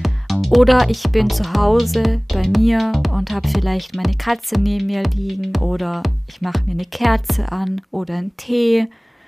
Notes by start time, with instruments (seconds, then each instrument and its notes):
0.05 kick, closed hi-hat
0.30 analog synth bass G2, open hi-hat
0.44 analog synth bass B1, closed hi-hat
0.55 kick, closed hi-hat
0.69 analog synth bass B1
0.80 analog synth bass B1, open hi-hat
0.94 closed hi-hat
1.05 kick, closed hi-hat
1.19 analog synth bass B2
1.30 analog synth bass A1, open hi-hat
1.44 closed hi-hat
1.55 analog synth bass E2, kick, closed hi-hat
1.80 open hi-hat
1.94 analog synth bass D2, open hi-hat
2.05 kick, closed hi-hat
2.30 analog synth bass D1, open hi-hat
2.44 analog synth bass G2, closed hi-hat
2.55 kick, closed hi-hat
2.80 open hi-hat
2.94 analog synth bass D2, closed hi-hat
3.05 kick, closed hi-hat
3.30 analog synth bass D2, open hi-hat
3.44 analog synth bass D2, closed hi-hat
3.55 kick, closed hi-hat
3.79 open hi-hat
3.94 closed hi-hat
4.05 kick, closed hi-hat
4.29 open hi-hat
4.43 closed hi-hat
4.55 kick, closed hi-hat
4.80 open hi-hat
4.94 closed hi-hat
5.04 kick, closed hi-hat
5.30 open hi-hat
5.43 closed hi-hat
5.55 kick, closed hi-hat
5.80 open hi-hat
5.94 open hi-hat
6.05 kick, closed hi-hat
6.30 open hi-hat
6.44 closed hi-hat
6.54 kick, closed hi-hat
6.80 open hi-hat
6.93 closed hi-hat
7.05 kick
7.30 kick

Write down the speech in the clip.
Oder ich bin zu Hause bei mir und habe vielleicht meine Katze neben mir liegen oder ich mache mir eine Kerze an oder einen Tee